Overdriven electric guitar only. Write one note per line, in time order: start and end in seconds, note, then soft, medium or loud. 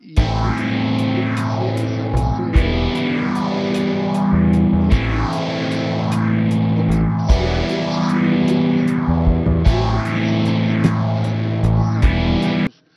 0.17 2.52 A2 medium
0.17 2.54 E3 medium
0.17 2.53 A3 medium
0.17 2.53 C4 medium
0.17 2.56 E4 medium
2.54 4.91 E3 medium
2.54 4.89 G3 medium
2.54 4.92 B3 medium
2.54 4.93 E4 medium
4.91 7.26 A2 medium
4.91 7.28 E3 medium
4.91 7.27 A3 medium
4.91 7.27 C4 medium
4.91 7.30 E4 medium
7.28 9.65 E3 medium
7.28 9.64 G3 medium
7.28 9.67 B3 medium
7.28 9.67 E4 medium
9.65 12.00 A2 medium
9.65 12.02 E3 medium
9.65 12.01 A3 medium
9.65 12.02 C4 medium
9.65 12.04 E4 medium
12.02 12.67 E3 medium
12.02 12.67 G3 medium
12.02 12.67 B3 medium
12.02 12.67 E4 medium